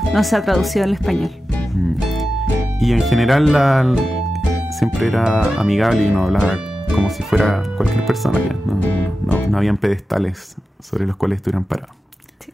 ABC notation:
X:1
M:4/4
L:1/8
Q:"Swing" 1/4=123
K:Am
V:1 name="Steel-string acoustic guitar"
e3 z4 z | a2 g2 f e d2 | a2 g2 f e d2 | e2 d2 d B3 |
A6 z2 |]
V:2 name="Steel-string acoustic guitar"
[E,B,D^G] z [E,B,DG] z [E,B,DG] z [E,B,DG] z | [E,G,CEA] z [E,G,CEA] z [D,F,CDA] z [D,F,CDA] z | [F,CEA] z [F,CEA] z [D,F,B,DG] z [D,F,B,DG] z | [D,F,CDA] z [D,F,CDA] z [E,A,DEA] z [E,A,DEA] z |
[E,G,CEA] z [E,G,CEA] z [E,G,CEA] z [E,G,CEA] z |]
V:3 name="Steel-string acoustic guitar"
z8 | [E,G,CEA] z [E,G,CEA] z [D,F,CDA] z [D,F,CDA] z | [F,CEA] z [F,CEA] z [D,F,B,DG] z [D,F,B,DG] z | [D,F,CDA] z [D,F,CDA] z [E,A,DEA] z [E,A,DEA] z |
[E,G,CEA] z [E,G,CEA] z [E,G,CEA] z [E,G,CEA] z |]
V:4 name="Upright bass" clef=bass
E,,2 D,,2 E,,2 B,,,2 | A,,,2 G,,,2 D,,2 E,,2 | F,,2 E,,2 G,,2 E,,2 | D,,2 F,,2 E,, z G,,2 |
A,,2 E,,2 A,,,2 C,,2 |]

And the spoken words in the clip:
No se ha traducido al español. mm. Y en general la, siempre era amigable y uno hablaba como si fuera cualquier persona ya. No, no, no, no habían pedestales sobre los cuales estuvieran parados.